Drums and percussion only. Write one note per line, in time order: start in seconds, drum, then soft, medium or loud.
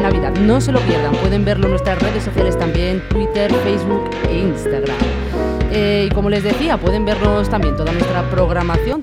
0.11 kick medium
0.36 ride medium
0.75 snare medium
0.89 snare medium
1.12 snare loud
1.25 kick loud
1.25 ride medium
1.63 kick medium
1.86 ride medium
2.00 snare loud
2.00 hi-hat pedal medium
2.00 ride medium
2.38 kick medium
2.61 ride medium
2.74 kick medium
2.74 ride medium
3.11 kick medium
3.35 ride medium
3.49 snare loud
3.49 hi-hat pedal soft
3.49 ride medium
4.12 snare soft
4.12 ride medium
4.24 kick loud
4.24 ride medium
4.86 snare soft
4.86 ride medium
4.99 snare loud
4.99 hi-hat pedal medium
4.99 ride medium
5.61 kick medium
5.61 ride medium
5.74 ride medium
6.11 kick medium
6.35 ride medium
6.49 snare loud
6.49 hi-hat pedal medium
6.49 ride medium
6.87 kick loud
7.11 snare soft
7.11 ride medium
7.24 kick loud
7.24 ride medium
7.63 kick medium
7.86 snare soft
7.86 ride medium
7.99 snare loud
7.99 hi-hat pedal medium
7.99 ride medium
8.38 kick medium
8.61 ride medium
8.74 kick loud
8.74 ride medium